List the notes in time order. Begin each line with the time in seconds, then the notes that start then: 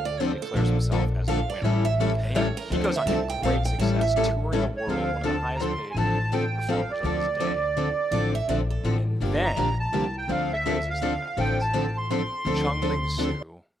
Already playing: D2
0.05 D5
0.20 D3 F3 C4 D4 A4 C5
0.42 A4
0.54 A#1 D3 F3 A#3 D4 A4
0.91 D3 F3 A#3 D4 A4
1.28 D3 F3 A#3 D4 A4 F5
1.50 D5
1.62 A1 E3 G3 C#4 E4 A4 C#5
1.85 E5
2.00 E3 G3 C#4 E4 A4
2.35 E3 G3 C#4 E4 A4 C#5
2.57 A#4
2.70 D2 D3 F3 C4 D4 A4
2.84 C5
2.96 E5
3.06 C2 D3 F3 C4 D4 A4 A5
3.30 G5
3.42 A#1 D3 F3 C4 D4 A4 F5
3.65 G5
3.78 A1 E3 G3 C#4 E4 A4 A5
4.01 E5
4.16 E3 G3 C#4 E4 A4
4.53 E3 G3 C#4 E4 A4
4.77 C#5
4.87 D2 D3 F3 C4 D4 A4 F5
5.24 D3 F3 C4 D4 A4 A5
5.56 D3 A#5
5.60 F3 C4 D4 A4 C6
5.91 A1 G#5
5.97 D3 F3 C4 D4 A4 A5
6.32 D3 F3 C4 D4 A4 G5
6.69 D3 F3 C4 D4 A4 F5
6.91 D5
7.03 D2 D3 F3 C4 D4 A4
7.40 D3 F3 C4 D4 A4
7.77 D3 F3 C4 D4 A4
8.11 A1 D3 F3 C4 D4 A4 D5
8.35 E5
8.48 A#1 D3 F3 C4 D4 A4 D5
8.70 A4
8.83 A1 D3 F3 C4 D4 A4
9.20 G1 D3 F3 A#3 D4 G4
9.45 A#5
9.57 A#1 D3 F3 A#3 D4 G4
9.80 A5
9.92 C2 D3 F3 A#3 D4 G4
10.18 G5
10.28 D2 D3 F3 C4 D4 A4 F5
10.53 E5
10.66 D3 F3 C4 D4 A4
10.90 F5
11.02 D3 F3 C4 D4 A4
11.37 A1 D3 F3 C4 D4 A4 G5
11.61 A5
11.73 D3 F3 C4 D4 A4
11.97 C6
12.10 D3 F3 C4 D4 A4 C6
12.45 D2 D3 F3 C4 D4 A4
12.82 D3 F3 C4 D4 A4
13.18 D3 F3 C4 D4 A4